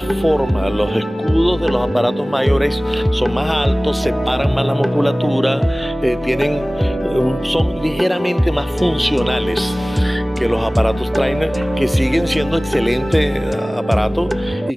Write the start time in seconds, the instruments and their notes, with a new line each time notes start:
Already playing: 808-style bass A1, nylon-string guitar A2 C4, tine electric piano D4 C5, analog synth pad A4 G5 A5 E6
0.01 tine electric piano F#4
0.08 nylon-string guitar G3, tine electric piano G3 G4, cross-stick
0.29 nylon-string guitar E4
0.49 808-style bass A1, tine electric piano G3 B3 C4, nylon-string guitar G3, kick
0.68 nylon-string guitar E4
0.87 nylon-string guitar A2, tine electric piano A3 A4
1.08 nylon-string guitar C4
1.28 808-style bass A1, nylon-string guitar G3, kick
1.48 nylon-string guitar C4
1.66 nylon-string guitar G3, tine electric piano B3 B4, cross-stick
1.87 808-style bass A2, nylon-string guitar E4
2.07 nylon-string guitar G3
2.26 nylon-string guitar E4
2.45 808-style bass B1, nylon-string guitar B2, tine electric piano F#3 A3 D#4 A4, analog synth pad F#5 B5 D#6, kick
2.66 nylon-string guitar A3
2.85 nylon-string guitar F#3, tine electric piano A3 A4
3.05 808-style bass B1, nylon-string guitar A3, kick
3.25 nylon-string guitar F#3, cross-stick
3.45 nylon-string guitar D#4
3.64 808-style bass B1, nylon-string guitar F#3, tine electric piano E4 E5, kick
3.85 nylon-string guitar D#4
4.03 nylon-string guitar B2, tine electric piano D#4 D#5
4.24 nylon-string guitar A3
4.44 808-style bass B2, nylon-string guitar F#3, kick
4.63 nylon-string guitar A3
4.82 nylon-string guitar F#3, tine electric piano B3 B4, cross-stick
5.03 nylon-string guitar D#4
5.22 nylon-string guitar F#3, tine electric piano D#4 D#5
5.42 nylon-string guitar D#4
5.61 808-style bass E1, nylon-string guitar E3, analog synth pad G3 E5 B5 D6, tine electric piano E4 E5, kick
5.82 nylon-string guitar D4
6.02 nylon-string guitar B3
6.21 nylon-string guitar D4
6.33 tine electric piano C#5
6.40 nylon-string guitar B3, tine electric piano D4 D5, cross-stick
6.61 nylon-string guitar G4
6.80 808-style bass E1, tine electric piano G3 B3 D4 F#4 B4, nylon-string guitar B3, kick
7.00 nylon-string guitar G4
7.20 nylon-string guitar E3
7.40 nylon-string guitar D4
7.60 808-style bass E1, nylon-string guitar B3, kick
7.79 nylon-string guitar D4
7.99 nylon-string guitar B3, cross-stick
8.19 nylon-string guitar G4
8.38 808-style bass B1, nylon-string guitar B2, analog synth pad A4 F#5, kick
8.58 nylon-string guitar D4
8.70 tine electric piano G#4
8.77 nylon-string guitar B2, tine electric piano A3 A4, closed hi-hat
8.98 nylon-string guitar A3
9.16 nylon-string guitar F#3, tine electric piano A3 A4, closed hi-hat
9.37 nylon-string guitar A3
9.56 tine electric piano F#3 A3 D4, nylon-string guitar F#3, cross-stick, closed hi-hat
9.76 nylon-string guitar D4
9.96 808-style bass B1, nylon-string guitar F#3, kick, closed hi-hat
10.16 nylon-string guitar D4
10.36 nylon-string guitar B2, closed hi-hat
10.55 nylon-string guitar A3
10.75 808-style bass B1, nylon-string guitar F#3, kick, closed hi-hat
10.95 nylon-string guitar A3
11.13 nylon-string guitar F#3, tine electric piano D4 D5, cross-stick, closed hi-hat
11.34 nylon-string guitar D4
11.53 nylon-string guitar F#3, tine electric piano D4 C5, closed hi-hat
11.74 nylon-string guitar D4
11.93 808-style bass A1, nylon-string guitar A2, tine electric piano G3 C4 B4, analog synth pad G5 A5 E6, kick, closed hi-hat
12.13 nylon-string guitar C4
12.33 nylon-string guitar G3, closed hi-hat
12.53 nylon-string guitar C4
12.71 nylon-string guitar G3, tine electric piano G3 G4, cross-stick, closed hi-hat
12.92 nylon-string guitar E4
13.12 808-style bass A1, nylon-string guitar G3, kick, closed hi-hat
13.32 nylon-string guitar E4
13.50 nylon-string guitar A2, tine electric piano A3 A4, closed hi-hat
13.71 nylon-string guitar C4
13.91 808-style bass A1, nylon-string guitar G3, kick, closed hi-hat
14.11 nylon-string guitar C4
14.29 nylon-string guitar G3, tine electric piano B3 B4, cross-stick, closed hi-hat
14.50 808-style bass A2, nylon-string guitar E4
14.62 tine electric piano D5